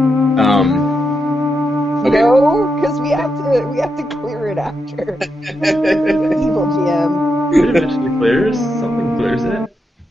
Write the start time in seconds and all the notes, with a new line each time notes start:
Already playing: D3 C4
0.71 D4
5.54 D3
5.61 D#4
6.61 D4
7.66 D4
7.72 C4
8.44 B3
8.63 A#3
9.52 A3